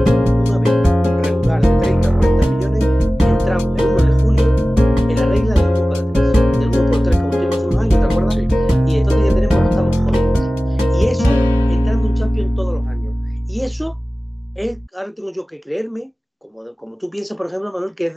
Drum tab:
CC |--------|--------|--------|--------|
HH |xxxxxxxx|xxxxxxxx|xxxxxxxx|xxxxxxxx|
SD |r--r--r-|-r--r---|r--r--r-|-r--r---|
BD |o---o---|o--oo---|o---o---|o--oo---|

CC |--------|--------|--------|x-------|
HH |xxxxxxxx|xxxxxxxx|xxxxxxxx|--------|
SD |r--r--r-|-r--r---|r--r--r-|--------|
BD |o---o---|o--oo---|o---o---|o-------|

CC |--------|
HH |--------|
SD |--------|
BD |--------|